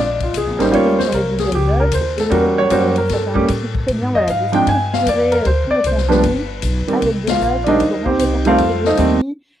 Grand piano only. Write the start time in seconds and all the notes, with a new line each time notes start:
0.00 D5
0.23 F4
0.37 G#4
0.59 G3 A#3 C#4 D#4 C5
0.71 G3 A#3 C#4 F4 C#5
0.99 C5
1.15 A#4
1.40 G#4
1.55 G4
1.80 A#4
1.94 C5
2.20 A4
2.30 G3 A#3 C#4 F#4
2.34 A#4
2.58 C#5
2.71 G3 A#3 C#4 F#4 C5
2.98 A#4
3.13 A4
3.34 G3 A#3 C#4 G4
4.15 D#5
4.30 F5
4.52 F3 G#3 C4 D4 G5
4.69 G#5
4.94 F5
5.09 D5
5.32 A#4
5.46 C5
5.71 D5
5.86 C5
6.08 F3 G3 B3 D4 B4
6.87 D#3 G3 A#3 C4
7.30 F4 F5
7.64 D#3 G3 A#3 D5 D#5
7.68 D4 D#4 A#4 C5
8.06 C4 D#4 G4 C5
8.46 D#3 G3 A3 C4 F4 A4 C5 F5
8.86 D#4 A4 C5 D#5
8.98 D#3 G3 A3 C4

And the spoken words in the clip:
un peu comme sur les Google Docs. Et euh, ça permet aussi très bien de structurer euh, tout le contenu avec des notes qu'on peut ranger par catégorie,